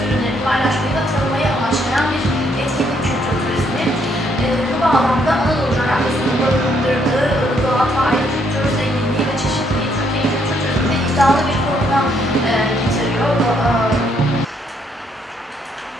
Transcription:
Already playing: picked electric bass G#1, distorted electric guitar G#2 G#3, tonewheel organ G#3 C4 D#4 C5 D#5
0.11 distorted electric guitar G#2, kick, open hi-hat
0.37 picked electric bass D#1, distorted electric guitar C4, open hi-hat
0.64 picked electric bass G#1, distorted electric guitar G#3, snare, open hi-hat
0.91 distorted electric guitar D#4, kick, open hi-hat
1.17 distorted electric guitar G#3, kick, open hi-hat
1.44 distorted electric guitar C4, kick, open hi-hat
1.71 picked electric bass F#1, distorted electric guitar G#4, snare, open hi-hat
1.98 distorted electric guitar D#4, open hi-hat
2.23 picked electric bass F1, distorted electric guitar F2, tonewheel organ G#3 F4 F5, kick, open hi-hat
2.52 picked electric bass C2, distorted electric guitar G#3, open hi-hat
2.79 picked electric bass F1, distorted electric guitar F3, snare, open hi-hat
2.93 snare
3.05 distorted electric guitar C4, kick, open hi-hat
3.32 distorted electric guitar F3, kick, open hi-hat
3.58 distorted electric guitar G#3, kick, open hi-hat
3.83 picked electric bass A1, distorted electric guitar F4, snare, open hi-hat
4.12 distorted electric guitar C4, open hi-hat
4.38 picked electric bass A#1, distorted electric guitar A#2, tonewheel organ A#3 C#4 C#5, kick, open hi-hat
4.64 picked electric bass F1, distorted electric guitar C#4, open hi-hat
4.91 picked electric bass E1, distorted electric guitar A#3, snare, open hi-hat
5.07 snare
5.18 distorted electric guitar F4, kick, open hi-hat
5.44 picked electric bass D#1, distorted electric guitar D#2, tonewheel organ D#4 G4 D#5 G5, kick, open hi-hat
5.71 picked electric bass F1, distorted electric guitar G3, kick, open hi-hat
5.97 picked electric bass D#1, distorted electric guitar D#4, snare
6.23 picked electric bass C#1, distorted electric guitar A#3, snare
6.39 snare
6.50 picked electric bass C#1, distorted electric guitar C#2, tonewheel organ G#3 D#4 F4 C#5 D#5, kick, crash
7.05 distorted electric guitar C#3, snare, open hi-hat
7.31 distorted electric guitar G#3, kick
7.57 distorted electric guitar G#2, kick, open hi-hat
7.83 picked electric bass C#1, distorted electric guitar C#3
8.10 picked electric bass C#1, distorted electric guitar D#4, snare, open hi-hat
8.37 picked electric bass G#1, distorted electric guitar G#2, tonewheel organ C4 C5
8.64 picked electric bass G#1, distorted electric guitar G#2, kick, open hi-hat
9.18 distorted electric guitar C4, snare, open hi-hat
9.44 distorted electric guitar D#4, kick
9.71 distorted electric guitar G#3, kick, open hi-hat
9.95 picked electric bass G#1, distorted electric guitar C4
10.23 picked electric bass G#1, distorted electric guitar G#4, snare, open hi-hat
10.49 picked electric bass G1, distorted electric guitar D#4
10.74 picked electric bass F1, distorted electric guitar F2, tonewheel organ F4 F5, kick, crash
11.28 distorted electric guitar G#3, snare, open hi-hat
11.55 distorted electric guitar C4, kick
11.81 distorted electric guitar F3, kick, open hi-hat
11.96 snare
12.07 picked electric bass F1, distorted electric guitar G#3
12.33 picked electric bass F1, distorted electric guitar F4, snare, open hi-hat
12.59 picked electric bass C2, distorted electric guitar C4
12.86 picked electric bass A#1, distorted electric guitar A#2, tonewheel organ A#3 C#4 C#5, kick, open hi-hat
13.39 distorted electric guitar C#4, snare, open hi-hat
13.66 distorted electric guitar F4, kick
13.92 distorted electric guitar A#3, kick, snare
14.19 picked electric bass A#1, distorted electric guitar C#4, mid tom

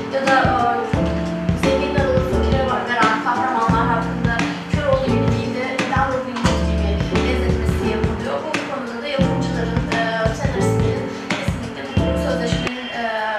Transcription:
Already playing: upright piano G3 A#3 C#4 A4
0.11 closed hi-hat
0.24 nylon-string guitar C#4 E4, finger snap, snare, closed hi-hat
0.45 nylon-string guitar E4 G4, kick
0.59 nylon-string guitar G4 A#4, closed hi-hat
0.79 nylon-string guitar A4
0.84 closed hi-hat
0.93 upright bass D2, upright piano E3 D4 E4 C5, kick, closed hi-hat
1.00 upright piano F3
1.25 closed hi-hat
1.49 kick, closed hi-hat
1.63 upright bass D2, upright piano F#3 C4 D4 A4, finger snap, snare, closed hi-hat
1.84 closed hi-hat
1.97 kick, closed hi-hat
2.17 kick, closed hi-hat
2.29 upright bass D2, upright piano G3 A#3, closed hi-hat
2.34 upright piano F4 A4
2.52 kick, closed hi-hat
2.68 closed hi-hat
2.86 closed hi-hat
3.00 nylon-string guitar D4 F4, finger snap, snare, closed hi-hat
3.22 closed hi-hat
3.34 nylon-string guitar E4 G4, closed hi-hat
3.57 nylon-string guitar G4 A#4, closed hi-hat
3.68 upright bass C2, upright piano F3 C4 D4, kick, closed hi-hat
3.73 upright piano A#4
4.01 closed hi-hat
4.25 kick, closed hi-hat
4.39 finger snap, snare, closed hi-hat
4.60 closed hi-hat
4.74 kick, closed hi-hat
4.93 kick, closed hi-hat
5.05 upright bass A1, upright piano G3 A#3 C4, closed hi-hat
5.11 upright piano A4
5.15 upright piano C#4
5.28 kick, snare
5.44 closed hi-hat
5.62 closed hi-hat
5.78 finger snap, snare, closed hi-hat
5.96 kick
6.11 closed hi-hat
6.36 closed hi-hat
6.44 upright bass D2, upright piano F3 D4 E4 C5, kick, closed hi-hat
6.68 closed hi-hat
6.77 closed hi-hat
7.00 kick, closed hi-hat
7.12 upright bass D2, upright piano F#3 C4 D4 A4, finger snap
7.16 snare, closed hi-hat
7.49 kick, closed hi-hat
7.69 kick, closed hi-hat
7.80 upright bass D2, upright piano G3 A#3 F4
7.84 upright piano A4, closed hi-hat
8.04 kick
8.19 closed hi-hat
8.38 closed hi-hat
8.53 finger snap, snare, closed hi-hat
8.74 closed hi-hat
8.86 closed hi-hat
9.12 closed hi-hat
9.19 upright bass C2, upright piano F3 C4 D4, kick, closed hi-hat
9.24 upright piano A#4
9.44 closed hi-hat
9.54 closed hi-hat
9.77 kick, closed hi-hat
9.92 finger snap, snare, closed hi-hat
10.13 closed hi-hat
10.25 kick, closed hi-hat
10.45 kick, closed hi-hat
10.55 upright bass A1, upright piano G3 A#3 C#4
10.60 upright piano A4, closed hi-hat
10.80 kick, snare, closed hi-hat
10.96 closed hi-hat
11.14 closed hi-hat
11.30 finger snap, snare, closed hi-hat
11.48 kick, closed hi-hat
11.62 closed hi-hat
11.87 closed hi-hat
11.97 upright bass D2, upright piano F3 D4 E4 A#4, kick, closed hi-hat
12.07 upright piano C5
12.29 closed hi-hat
12.52 kick, closed hi-hat

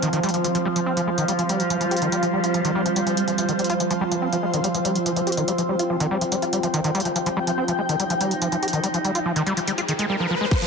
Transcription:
Already playing: synth drone F3 C4, ambient pad F4 C5 F5, downlifter
0.02 acid bass D#3, closed hi-hat
0.13 acid bass D#3, closed hi-hat
0.23 acid bass G3, closed hi-hat
0.29 closed hi-hat
0.34 acid bass F3, closed hi-hat
0.44 acid bass F3, synth drone G3, closed hi-hat
0.55 acid bass F3, closed hi-hat
0.65 acid bass G3
0.76 acid bass F3, closed hi-hat
0.86 acid bass C4
0.97 acid bass F3, closed hi-hat
1.07 acid bass G#3
1.18 acid bass D#3, closed hi-hat
1.28 acid bass G3, closed hi-hat
1.39 acid bass F3, closed hi-hat
1.49 acid bass G3, closed hi-hat
1.60 acid bass F3, closed hi-hat
1.70 acid bass F3, closed hi-hat
1.81 acid bass F3, closed hi-hat
1.91 acid bass G4, closed hi-hat
1.97 closed hi-hat
2.02 acid bass D#3, closed hi-hat
2.12 acid bass G3, closed hi-hat
2.23 acid bass F3, closed hi-hat
2.33 acid bass G3
2.44 acid bass F4, closed hi-hat
2.54 acid bass F3, closed hi-hat
2.65 acid bass D#3, closed hi-hat
2.75 acid bass G3
2.86 acid bass F3, closed hi-hat
2.96 acid bass G3, closed hi-hat
3.07 acid bass F3, closed hi-hat
3.17 acid bass G#3, closed hi-hat
3.28 acid bass F3, closed hi-hat
3.38 acid bass F3, closed hi-hat
3.49 acid bass D#3, closed hi-hat
3.59 acid bass G3, closed hi-hat
3.64 closed hi-hat
3.70 acid bass F4, closed hi-hat
3.80 acid bass F3, synth drone C4, closed hi-hat
3.91 acid bass F3, closed hi-hat
4.01 acid bass G3
4.12 acid bass F3, closed hi-hat
4.22 acid bass C4
4.33 acid bass F3, closed hi-hat
4.43 acid bass G#3
4.54 acid bass D#3, closed hi-hat
4.64 acid bass G3, closed hi-hat
4.74 acid bass F3, closed hi-hat
4.85 acid bass G3, closed hi-hat
4.95 acid bass F3, closed hi-hat
5.06 acid bass F3, closed hi-hat
5.16 acid bass F3, closed hi-hat
5.27 acid bass G4, closed hi-hat
5.32 closed hi-hat
5.37 acid bass D#3, closed hi-hat
5.48 acid bass G3, ambient pad G5, closed hi-hat
5.58 acid bass F3, closed hi-hat
5.69 acid bass G3
5.79 acid bass F4, closed hi-hat
5.90 acid bass F3
6.00 acid bass D#3, closed hi-hat
6.11 acid bass G3
6.21 acid bass F3, closed hi-hat
6.32 acid bass G3, closed hi-hat
6.42 acid bass F4, closed hi-hat
6.53 acid bass G3, closed hi-hat
6.63 acid bass F3, closed hi-hat
6.74 acid bass D#3, closed hi-hat
6.84 acid bass D#3, closed hi-hat
6.95 acid bass G3, closed hi-hat
7.00 closed hi-hat
7.05 acid bass F3, closed hi-hat
7.16 acid bass F3, synth drone D#4, closed hi-hat, riser
7.26 acid bass F3, closed hi-hat
7.37 acid bass G3
7.47 acid bass F3, closed hi-hat
7.58 acid bass C4
7.68 acid bass F3, closed hi-hat
7.79 acid bass G#3
7.89 acid bass D#3, closed hi-hat
8.00 acid bass G3, closed hi-hat
8.10 acid bass F3, closed hi-hat
8.21 acid bass G3, closed hi-hat
8.31 acid bass F3, closed hi-hat
8.42 acid bass F3, closed hi-hat
8.52 acid bass F3, closed hi-hat
8.63 acid bass G4, closed hi-hat
8.68 closed hi-hat
8.73 acid bass D#3, closed hi-hat
8.84 acid bass G3, closed hi-hat
8.94 acid bass F3, closed hi-hat
9.05 acid bass G3, closed hi-hat
9.15 acid bass F4, closed hi-hat
9.26 acid bass F3
9.36 acid bass D#3, closed hi-hat
9.47 acid bass G3, closed hi-hat
9.57 acid bass F3, closed hi-hat
9.68 acid bass G3, closed hi-hat
9.78 acid bass F4, closed hi-hat
9.88 acid bass D#3, closed hi-hat
9.99 acid bass G#3, closed hi-hat
10.10 acid bass G3
10.20 acid bass F3
10.30 acid bass F3
10.41 acid bass G#3
10.51 acid bass F3, synth drone F3 C4, kick, closed hi-hat, crash
10.62 acid bass F3, closed hi-hat

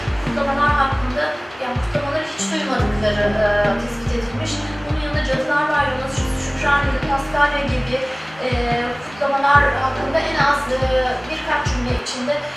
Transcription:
Already playing: upright bass G1, felt piano G3 A#3 D4 F4 A4 C5, nylon-string guitar D4, analog synth pad F4 G4 A5
0.07 kick, closed hi-hat
0.27 nylon-string guitar A#3, snare, closed hi-hat
0.68 kick, closed hi-hat
0.92 upright bass G1, kick, closed hi-hat
1.10 closed hi-hat
1.34 closed hi-hat
1.51 closed hi-hat
1.75 upright bass A1, kick, closed hi-hat
1.94 snare, closed hi-hat
2.36 nylon-string guitar G3, closed hi-hat
2.61 closed hi-hat
2.78 upright bass F1, analog synth pad D#3 G#3 G5, felt piano G#3 C4 D#4 F4, nylon-string guitar G#3, kick, closed hi-hat
2.83 felt piano G4
3.03 closed hi-hat
3.20 felt piano G3 C4 D#4 F4, nylon-string guitar G#3, closed hi-hat
3.25 felt piano G#3 G4
3.46 closed hi-hat
3.65 nylon-string guitar A#3, snare, closed hi-hat
4.06 kick, closed hi-hat
4.30 upright bass G#1, closed hi-hat
4.48 nylon-string guitar D4, closed hi-hat
4.72 closed hi-hat
4.89 upright bass G1, kick, closed hi-hat
5.14 kick, closed hi-hat
5.32 nylon-string guitar D#4, snare, closed hi-hat
5.74 upright bass E1, nylon-string guitar D4, closed hi-hat
6.00 closed hi-hat
6.16 upright bass F1, felt piano G#3 C4 D#4 F4, nylon-string guitar C4, kick, closed hi-hat
6.21 felt piano A#4
6.40 closed hi-hat
6.58 felt piano G#3 C4, closed hi-hat
6.62 felt piano D#4 F4 A#4
6.83 kick, closed hi-hat
7.03 nylon-string guitar D#4, snare, closed hi-hat
7.45 closed hi-hat
7.68 upright bass F1, kick, closed hi-hat
7.87 closed hi-hat
8.11 closed hi-hat
8.27 closed hi-hat
8.51 upright bass G1, kick, closed hi-hat
8.70 snare, closed hi-hat
8.95 closed hi-hat
9.12 closed hi-hat
9.37 closed hi-hat
9.54 upright bass G1, felt piano G3 A#3 D4, analog synth pad A#3 F4 A5, kick, closed hi-hat
9.58 felt piano F4 A4
9.78 closed hi-hat
9.95 felt piano G3 A#3 D4 F4, closed hi-hat
10.00 felt piano G4
10.21 closed hi-hat
10.40 snare, closed hi-hat
10.82 kick, closed hi-hat
11.06 upright bass A#1, closed hi-hat
11.24 closed hi-hat
11.48 closed hi-hat
11.65 upright bass A1, kick, closed hi-hat
11.89 kick, closed hi-hat

